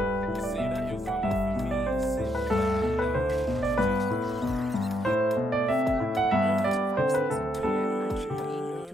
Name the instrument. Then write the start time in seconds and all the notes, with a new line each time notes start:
grand piano
Already playing: G2 G3 B4
0.27 A2
0.43 D5
0.58 B2 E5
0.91 A2
1.07 F#5
1.23 G2 G3 E5
1.55 B2
1.71 D5
1.86 C3 C5
2.19 A2
2.35 B4
2.50 G2 A3 A4
2.82 B2 A4
2.99 B4
3.14 D3 C5
3.48 B2
3.63 D5
3.78 G2 B3 B4
4.10 A2
4.42 B2
4.74 G2
5.05 A2 A3 C5
5.37 B2
5.52 D5
5.68 C3 E5
6.00 A2
6.17 F#5
6.31 G2 B3 E5
6.64 G3 D5
6.97 D3 C4 C5
7.14 B4
7.30 D2 A4
7.63 G3 B3 D4 A4
8.30 D3 G4